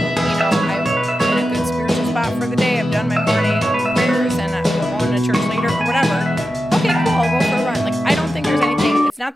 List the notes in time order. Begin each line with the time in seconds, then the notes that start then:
Already playing: B2 G#4 B4 E5
0.00 B3 E4
0.17 E1 E2 G#4 B4 E5, kick, crash
0.34 muted fingered electric bass stroke, closed hi-hat
0.41 E5
0.51 G#1 E3 G#3 B3 E4 C#5, snare, closed hi-hat
0.63 B4
0.68 B3 E4, closed hi-hat
0.74 E5
0.85 B1 B2 C#5, kick, closed hi-hat
0.97 B4
1.03 closed hi-hat
1.08 E5
1.19 F#2 E3 G#3 B3 E4 C#5, snare, closed hi-hat
1.32 B4
1.37 B3 E4, closed hi-hat
1.42 B4
1.55 E2, kick, closed hi-hat
1.72 closed hi-hat
1.88 F#2 E3 G#3 B3 E4, snare, closed hi-hat
2.06 B3 E4, muted fingered electric bass stroke, closed hi-hat
2.24 G#2 B2, kick, closed hi-hat
2.41 closed hi-hat
2.57 C3 E3 G#3 B3 E4, snare, closed hi-hat
2.76 closed hi-hat
2.92 E2 B2, kick, closed hi-hat
3.10 closed hi-hat
3.17 E5
3.27 A2 E3 G#3 B3 E4 C#5, snare, closed hi-hat
3.38 B4
3.44 closed hi-hat
3.50 E5
3.61 G#2 B2 C#5, kick, closed hi-hat
3.74 B4
3.79 closed hi-hat
3.86 E5
3.95 F#2 E3 G#3 B3 E4 C#5, snare, closed hi-hat
4.09 B4
4.13 B3 E4, closed hi-hat
4.20 B4
4.30 E2, kick, closed hi-hat
4.48 closed hi-hat
4.64 C#2 E3 G#3 B3 E4, snare, closed hi-hat
4.82 B3 E4, closed hi-hat
4.99 B1 B2, kick, closed hi-hat
5.17 closed hi-hat
5.34 F#1 E3 G#3 B3 E4 C#6, snare, closed hi-hat
5.51 kick, closed hi-hat
5.58 C#6
5.68 G#1 E2 B5, kick, closed hi-hat
5.81 G#5
5.85 muted fingered electric bass stroke, closed hi-hat
5.92 B5
6.03 B1 E3 G#3 B3 E4 G#5, snare, closed hi-hat
6.14 F#5
6.20 closed hi-hat
6.26 E5
6.37 C#2 B2 E5, kick, closed hi-hat
6.54 closed hi-hat
6.72 D2 E3 G#3 B3 E4, snare, closed hi-hat
6.89 G5 B5, closed hi-hat
7.06 E2 G5 B5, kick, closed hi-hat
7.23 E5 G#5, closed hi-hat
7.40 F#2 E3 G#3 B3 E4 E5 G#5, snare, closed hi-hat
7.57 B3 E4 E5, closed hi-hat
7.75 G#2 B2, kick, closed hi-hat
7.92 closed hi-hat
8.10 E2 C#3, snare, closed hi-hat
8.27 closed hi-hat
8.44 D2 D3 G#4 D5 F#5, kick, closed hi-hat
8.61 A4 C#6, closed hi-hat
8.78 F#2 D3 A3 D4 F#4 D6, snare, closed hi-hat
8.95 D4 F#4, closed hi-hat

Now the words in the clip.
you know i'm in a good spiritual spot for the day i've done my morning prayers and uh, we're going to church later or whatever okay cool i'll go for a run like i don't think there's anything it's not